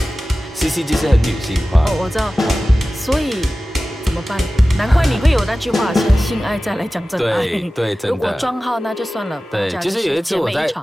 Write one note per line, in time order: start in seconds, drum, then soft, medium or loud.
0.18 ride medium
0.30 kick soft
0.30 ride medium
0.61 kick soft
0.61 hi-hat pedal medium
0.61 ride medium
0.92 kick soft
0.92 snare soft
0.92 ride medium
1.12 kick medium
1.24 kick soft
1.24 hi-hat pedal medium
1.24 ride medium
1.44 ride medium
1.56 kick soft
1.56 ride medium
1.75 kick medium
1.87 kick soft
1.87 hi-hat pedal medium
1.87 ride medium
2.18 kick soft
2.18 ride medium
2.38 snare medium
2.50 kick soft
2.50 hi-hat pedal medium
2.50 ride medium
2.69 kick medium
2.81 kick soft
2.81 ride medium
3.12 kick soft
3.12 hi-hat pedal medium
3.12 ride medium
3.31 ride medium
3.43 kick soft
3.43 ride medium
3.75 kick soft
3.75 hi-hat pedal medium
3.75 ride medium
4.07 kick soft
4.07 ride medium
4.26 ride medium
4.39 kick soft
4.39 hi-hat pedal medium
4.39 ride medium
4.59 kick medium
4.59 ride medium
4.70 kick soft
4.70 ride medium
4.92 kick medium
5.04 kick soft
5.04 hi-hat pedal medium
5.04 ride medium
5.25 kick medium
5.25 ride medium
5.38 kick soft
5.38 ride medium
5.73 snare medium
5.73 hi-hat pedal medium
5.96 snare medium
6.10 kick medium
6.10 crash medium
6.33 cymbal swell soft